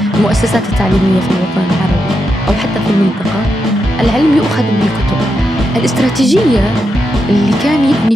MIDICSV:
0, 0, Header, 1, 6, 480
1, 0, Start_track
1, 0, Tempo, 389105
1, 1128, Time_signature, 4, 2, 24, 8
1, 9976, End_track
2, 0, Start_track
2, 0, Title_t, "Distorted electric guitar"
2, 0, Program_c, 0, 30
2, 159, Note_on_c, 0, 40, 89
2, 169, Note_on_c, 0, 47, 83
2, 174, Note_on_c, 0, 52, 95
2, 396, Note_off_c, 0, 40, 0
2, 401, Note_off_c, 0, 47, 0
2, 403, Note_off_c, 0, 52, 0
2, 414, Note_on_c, 0, 45, 80
2, 422, Note_on_c, 0, 52, 81
2, 423, Note_on_c, 0, 57, 89
2, 643, Note_off_c, 0, 45, 0
2, 647, Note_off_c, 0, 52, 0
2, 648, Note_off_c, 0, 57, 0
2, 882, Note_on_c, 0, 47, 91
2, 893, Note_on_c, 0, 54, 92
2, 896, Note_on_c, 0, 59, 100
2, 1110, Note_off_c, 0, 47, 0
2, 1119, Note_on_c, 0, 40, 81
2, 1123, Note_off_c, 0, 54, 0
2, 1124, Note_off_c, 0, 59, 0
2, 1124, Note_on_c, 0, 47, 100
2, 1137, Note_on_c, 0, 52, 92
2, 1584, Note_off_c, 0, 52, 0
2, 1594, Note_off_c, 0, 47, 0
2, 1596, Note_off_c, 0, 40, 0
2, 1599, Note_on_c, 0, 52, 93
2, 1607, Note_on_c, 0, 59, 88
2, 1610, Note_on_c, 0, 64, 108
2, 2077, Note_off_c, 0, 52, 0
2, 2081, Note_off_c, 0, 59, 0
2, 2082, Note_off_c, 0, 64, 0
2, 2084, Note_on_c, 0, 40, 92
2, 2096, Note_on_c, 0, 47, 93
2, 2098, Note_on_c, 0, 52, 90
2, 2319, Note_off_c, 0, 40, 0
2, 2323, Note_off_c, 0, 47, 0
2, 2326, Note_off_c, 0, 52, 0
2, 2326, Note_on_c, 0, 43, 88
2, 2328, Note_on_c, 0, 50, 92
2, 2338, Note_on_c, 0, 55, 97
2, 2800, Note_off_c, 0, 50, 0
2, 2801, Note_off_c, 0, 43, 0
2, 2805, Note_on_c, 0, 47, 97
2, 2807, Note_off_c, 0, 55, 0
2, 2813, Note_on_c, 0, 54, 100
2, 2815, Note_on_c, 0, 59, 100
2, 3033, Note_off_c, 0, 47, 0
2, 3038, Note_on_c, 0, 45, 88
2, 3043, Note_off_c, 0, 54, 0
2, 3045, Note_off_c, 0, 59, 0
2, 3047, Note_on_c, 0, 52, 98
2, 3053, Note_on_c, 0, 57, 100
2, 3517, Note_off_c, 0, 45, 0
2, 3522, Note_off_c, 0, 52, 0
2, 3525, Note_off_c, 0, 57, 0
2, 3536, Note_on_c, 0, 52, 91
2, 3539, Note_on_c, 0, 59, 93
2, 3541, Note_on_c, 0, 64, 105
2, 3766, Note_off_c, 0, 52, 0
2, 3768, Note_off_c, 0, 59, 0
2, 3769, Note_off_c, 0, 64, 0
2, 4004, Note_on_c, 0, 45, 94
2, 4013, Note_on_c, 0, 52, 93
2, 4018, Note_on_c, 0, 57, 99
2, 4240, Note_off_c, 0, 45, 0
2, 4245, Note_off_c, 0, 52, 0
2, 4247, Note_off_c, 0, 57, 0
2, 4257, Note_on_c, 0, 50, 92
2, 4263, Note_on_c, 0, 57, 90
2, 4269, Note_on_c, 0, 62, 90
2, 4487, Note_off_c, 0, 50, 0
2, 4490, Note_off_c, 0, 57, 0
2, 4493, Note_off_c, 0, 62, 0
2, 4721, Note_on_c, 0, 52, 85
2, 4731, Note_on_c, 0, 59, 98
2, 4743, Note_on_c, 0, 64, 90
2, 4959, Note_off_c, 0, 52, 0
2, 4964, Note_off_c, 0, 59, 0
2, 4970, Note_off_c, 0, 64, 0
2, 4974, Note_on_c, 0, 45, 93
2, 4980, Note_on_c, 0, 52, 102
2, 4987, Note_on_c, 0, 57, 108
2, 5419, Note_off_c, 0, 57, 0
2, 5429, Note_off_c, 0, 52, 0
2, 5434, Note_on_c, 0, 57, 87
2, 5440, Note_on_c, 0, 64, 96
2, 5445, Note_off_c, 0, 45, 0
2, 5450, Note_on_c, 0, 69, 92
2, 5916, Note_off_c, 0, 57, 0
2, 5916, Note_on_c, 0, 45, 85
2, 5918, Note_off_c, 0, 64, 0
2, 5924, Note_off_c, 0, 69, 0
2, 5931, Note_on_c, 0, 52, 101
2, 5933, Note_on_c, 0, 57, 93
2, 6145, Note_off_c, 0, 45, 0
2, 6150, Note_on_c, 0, 48, 78
2, 6154, Note_off_c, 0, 52, 0
2, 6159, Note_on_c, 0, 55, 93
2, 6161, Note_off_c, 0, 57, 0
2, 6166, Note_on_c, 0, 60, 100
2, 6619, Note_off_c, 0, 48, 0
2, 6623, Note_on_c, 0, 52, 91
2, 6629, Note_off_c, 0, 55, 0
2, 6634, Note_off_c, 0, 60, 0
2, 6634, Note_on_c, 0, 59, 84
2, 6639, Note_on_c, 0, 64, 88
2, 6865, Note_off_c, 0, 52, 0
2, 6868, Note_on_c, 0, 40, 85
2, 6874, Note_on_c, 0, 47, 97
2, 6875, Note_off_c, 0, 59, 0
2, 6878, Note_off_c, 0, 64, 0
2, 6880, Note_on_c, 0, 52, 92
2, 7337, Note_off_c, 0, 47, 0
2, 7351, Note_on_c, 0, 47, 84
2, 7352, Note_off_c, 0, 40, 0
2, 7356, Note_off_c, 0, 52, 0
2, 7361, Note_on_c, 0, 54, 91
2, 7372, Note_on_c, 0, 59, 97
2, 7594, Note_off_c, 0, 47, 0
2, 7599, Note_off_c, 0, 54, 0
2, 7604, Note_off_c, 0, 59, 0
2, 7836, Note_on_c, 0, 40, 81
2, 7844, Note_on_c, 0, 47, 80
2, 7848, Note_on_c, 0, 52, 95
2, 8074, Note_off_c, 0, 47, 0
2, 8074, Note_off_c, 0, 52, 0
2, 8076, Note_off_c, 0, 40, 0
2, 8079, Note_on_c, 0, 45, 90
2, 8089, Note_on_c, 0, 52, 94
2, 8096, Note_on_c, 0, 57, 94
2, 8318, Note_off_c, 0, 45, 0
2, 8323, Note_off_c, 0, 52, 0
2, 8326, Note_off_c, 0, 57, 0
2, 8569, Note_on_c, 0, 47, 93
2, 8576, Note_on_c, 0, 54, 88
2, 8588, Note_on_c, 0, 59, 94
2, 8792, Note_off_c, 0, 47, 0
2, 8794, Note_on_c, 0, 40, 86
2, 8806, Note_off_c, 0, 54, 0
2, 8807, Note_on_c, 0, 47, 96
2, 8812, Note_off_c, 0, 59, 0
2, 8813, Note_on_c, 0, 52, 102
2, 9260, Note_off_c, 0, 52, 0
2, 9270, Note_off_c, 0, 47, 0
2, 9275, Note_off_c, 0, 40, 0
2, 9275, Note_on_c, 0, 52, 78
2, 9284, Note_on_c, 0, 59, 89
2, 9293, Note_on_c, 0, 64, 108
2, 9755, Note_off_c, 0, 52, 0
2, 9760, Note_off_c, 0, 59, 0
2, 9764, Note_off_c, 0, 64, 0
2, 9768, Note_on_c, 0, 40, 93
2, 9774, Note_on_c, 0, 47, 91
2, 9778, Note_on_c, 0, 52, 100
2, 9976, Note_off_c, 0, 40, 0
2, 9976, Note_off_c, 0, 47, 0
2, 9976, Note_off_c, 0, 52, 0
2, 9976, End_track
3, 0, Start_track
3, 0, Title_t, "Picked electric bass"
3, 0, Program_c, 1, 34
3, 169, Note_on_c, 1, 28, 93
3, 391, Note_off_c, 1, 28, 0
3, 406, Note_on_c, 1, 33, 91
3, 630, Note_off_c, 1, 33, 0
3, 888, Note_on_c, 1, 35, 92
3, 1111, Note_off_c, 1, 35, 0
3, 1125, Note_on_c, 1, 28, 93
3, 1573, Note_off_c, 1, 28, 0
3, 1608, Note_on_c, 1, 40, 91
3, 2055, Note_off_c, 1, 40, 0
3, 2103, Note_on_c, 1, 28, 99
3, 2320, Note_off_c, 1, 28, 0
3, 2334, Note_on_c, 1, 31, 91
3, 2778, Note_off_c, 1, 31, 0
3, 2807, Note_on_c, 1, 35, 88
3, 3031, Note_off_c, 1, 35, 0
3, 3062, Note_on_c, 1, 33, 96
3, 3503, Note_off_c, 1, 33, 0
3, 3534, Note_on_c, 1, 40, 91
3, 3756, Note_off_c, 1, 40, 0
3, 3995, Note_on_c, 1, 33, 99
3, 4226, Note_off_c, 1, 33, 0
3, 4255, Note_on_c, 1, 38, 94
3, 4476, Note_off_c, 1, 38, 0
3, 4741, Note_on_c, 1, 40, 92
3, 4960, Note_off_c, 1, 40, 0
3, 4975, Note_on_c, 1, 33, 93
3, 5420, Note_off_c, 1, 33, 0
3, 5453, Note_on_c, 1, 45, 86
3, 5899, Note_off_c, 1, 45, 0
3, 5928, Note_on_c, 1, 33, 95
3, 6153, Note_off_c, 1, 33, 0
3, 6170, Note_on_c, 1, 36, 93
3, 6617, Note_off_c, 1, 36, 0
3, 6647, Note_on_c, 1, 40, 90
3, 6872, Note_off_c, 1, 40, 0
3, 6896, Note_on_c, 1, 28, 96
3, 7340, Note_off_c, 1, 28, 0
3, 7370, Note_on_c, 1, 35, 88
3, 7594, Note_off_c, 1, 35, 0
3, 7856, Note_on_c, 1, 28, 94
3, 8077, Note_off_c, 1, 28, 0
3, 8090, Note_on_c, 1, 33, 93
3, 8314, Note_off_c, 1, 33, 0
3, 8571, Note_on_c, 1, 35, 88
3, 8794, Note_off_c, 1, 35, 0
3, 8812, Note_on_c, 1, 28, 91
3, 9258, Note_off_c, 1, 28, 0
3, 9302, Note_on_c, 1, 40, 82
3, 9743, Note_off_c, 1, 40, 0
3, 9772, Note_on_c, 1, 28, 99
3, 9976, Note_off_c, 1, 28, 0
3, 9976, End_track
4, 0, Start_track
4, 0, Title_t, "Muted distorted electric guitar strokes"
4, 649, Note_on_c, 9, 29, 57
4, 773, Note_off_c, 9, 29, 0
4, 3771, Note_on_c, 9, 29, 61
4, 3894, Note_off_c, 9, 29, 0
4, 4496, Note_on_c, 9, 29, 58
4, 4619, Note_off_c, 9, 29, 0
4, 7608, Note_on_c, 9, 29, 58
4, 7731, Note_off_c, 9, 29, 0
4, 8325, Note_on_c, 9, 29, 61
4, 8449, Note_off_c, 9, 29, 0
4, 9976, End_track
5, 0, Start_track
5, 0, Title_t, "Muted picked electric bass strokes"
5, 640, Note_on_c, 9, 29, 41
5, 764, Note_off_c, 9, 29, 0
5, 3783, Note_on_c, 9, 29, 41
5, 3906, Note_off_c, 9, 29, 0
5, 4501, Note_on_c, 9, 29, 40
5, 4625, Note_off_c, 9, 29, 0
5, 7623, Note_on_c, 9, 29, 40
5, 7746, Note_off_c, 9, 29, 0
5, 8341, Note_on_c, 9, 29, 37
5, 8464, Note_off_c, 9, 29, 0
5, 9976, End_track
6, 0, Start_track
6, 0, Title_t, "Drums"
6, 167, Note_on_c, 9, 46, 49
6, 169, Note_on_c, 9, 38, 108
6, 290, Note_off_c, 9, 46, 0
6, 293, Note_off_c, 9, 38, 0
6, 409, Note_on_c, 9, 36, 107
6, 533, Note_off_c, 9, 36, 0
6, 649, Note_on_c, 9, 46, 54
6, 651, Note_on_c, 9, 38, 107
6, 772, Note_off_c, 9, 46, 0
6, 775, Note_off_c, 9, 38, 0
6, 889, Note_on_c, 9, 36, 100
6, 1012, Note_off_c, 9, 36, 0
6, 1127, Note_on_c, 9, 36, 108
6, 1129, Note_on_c, 9, 46, 59
6, 1132, Note_on_c, 9, 38, 101
6, 1251, Note_off_c, 9, 36, 0
6, 1253, Note_off_c, 9, 46, 0
6, 1255, Note_off_c, 9, 38, 0
6, 1603, Note_on_c, 9, 46, 62
6, 1606, Note_on_c, 9, 38, 112
6, 1727, Note_off_c, 9, 46, 0
6, 1729, Note_off_c, 9, 38, 0
6, 2092, Note_on_c, 9, 46, 52
6, 2095, Note_on_c, 9, 38, 109
6, 2216, Note_off_c, 9, 46, 0
6, 2218, Note_off_c, 9, 38, 0
6, 2332, Note_on_c, 9, 36, 104
6, 2455, Note_off_c, 9, 36, 0
6, 2573, Note_on_c, 9, 46, 55
6, 2576, Note_on_c, 9, 38, 102
6, 2696, Note_off_c, 9, 46, 0
6, 2699, Note_off_c, 9, 38, 0
6, 2813, Note_on_c, 9, 36, 105
6, 2936, Note_off_c, 9, 36, 0
6, 3048, Note_on_c, 9, 46, 56
6, 3051, Note_on_c, 9, 38, 111
6, 3053, Note_on_c, 9, 36, 107
6, 3171, Note_off_c, 9, 46, 0
6, 3174, Note_off_c, 9, 38, 0
6, 3177, Note_off_c, 9, 36, 0
6, 3527, Note_on_c, 9, 46, 57
6, 3529, Note_on_c, 9, 38, 115
6, 3650, Note_off_c, 9, 46, 0
6, 3653, Note_off_c, 9, 38, 0
6, 4010, Note_on_c, 9, 46, 52
6, 4013, Note_on_c, 9, 38, 109
6, 4133, Note_off_c, 9, 46, 0
6, 4136, Note_off_c, 9, 38, 0
6, 4253, Note_on_c, 9, 36, 109
6, 4376, Note_off_c, 9, 36, 0
6, 4494, Note_on_c, 9, 46, 51
6, 4497, Note_on_c, 9, 38, 97
6, 4618, Note_off_c, 9, 46, 0
6, 4620, Note_off_c, 9, 38, 0
6, 4735, Note_on_c, 9, 36, 112
6, 4859, Note_off_c, 9, 36, 0
6, 4976, Note_on_c, 9, 36, 102
6, 4983, Note_on_c, 9, 46, 52
6, 4985, Note_on_c, 9, 38, 106
6, 5099, Note_off_c, 9, 36, 0
6, 5106, Note_off_c, 9, 46, 0
6, 5108, Note_off_c, 9, 38, 0
6, 5459, Note_on_c, 9, 46, 62
6, 5462, Note_on_c, 9, 38, 111
6, 5583, Note_off_c, 9, 46, 0
6, 5585, Note_off_c, 9, 38, 0
6, 5934, Note_on_c, 9, 46, 55
6, 5937, Note_on_c, 9, 38, 102
6, 6058, Note_off_c, 9, 46, 0
6, 6060, Note_off_c, 9, 38, 0
6, 6175, Note_on_c, 9, 36, 102
6, 6299, Note_off_c, 9, 36, 0
6, 6410, Note_on_c, 9, 46, 53
6, 6413, Note_on_c, 9, 38, 104
6, 6534, Note_off_c, 9, 46, 0
6, 6536, Note_off_c, 9, 38, 0
6, 6653, Note_on_c, 9, 36, 104
6, 6776, Note_off_c, 9, 36, 0
6, 6891, Note_on_c, 9, 36, 105
6, 6895, Note_on_c, 9, 46, 51
6, 6897, Note_on_c, 9, 38, 105
6, 7014, Note_off_c, 9, 36, 0
6, 7018, Note_off_c, 9, 46, 0
6, 7020, Note_off_c, 9, 38, 0
6, 7370, Note_on_c, 9, 46, 57
6, 7373, Note_on_c, 9, 38, 114
6, 7494, Note_off_c, 9, 46, 0
6, 7496, Note_off_c, 9, 38, 0
6, 7852, Note_on_c, 9, 46, 48
6, 7854, Note_on_c, 9, 38, 100
6, 7975, Note_off_c, 9, 46, 0
6, 7977, Note_off_c, 9, 38, 0
6, 8094, Note_on_c, 9, 36, 106
6, 8217, Note_off_c, 9, 36, 0
6, 8331, Note_on_c, 9, 46, 52
6, 8333, Note_on_c, 9, 38, 107
6, 8454, Note_off_c, 9, 46, 0
6, 8457, Note_off_c, 9, 38, 0
6, 8572, Note_on_c, 9, 36, 98
6, 8696, Note_off_c, 9, 36, 0
6, 8808, Note_on_c, 9, 46, 56
6, 8810, Note_on_c, 9, 38, 110
6, 8811, Note_on_c, 9, 36, 106
6, 8931, Note_off_c, 9, 46, 0
6, 8933, Note_off_c, 9, 38, 0
6, 8934, Note_off_c, 9, 36, 0
6, 9284, Note_on_c, 9, 46, 62
6, 9287, Note_on_c, 9, 38, 121
6, 9408, Note_off_c, 9, 46, 0
6, 9410, Note_off_c, 9, 38, 0
6, 9765, Note_on_c, 9, 46, 57
6, 9767, Note_on_c, 9, 38, 105
6, 9888, Note_off_c, 9, 46, 0
6, 9890, Note_off_c, 9, 38, 0
6, 9976, End_track
0, 0, End_of_file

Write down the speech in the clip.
المؤسسات التعليمية في الوطن العربي أو حتى في المنطقة. العلم يؤخذ من الكتب. الاستراتيجية اللي كان يبني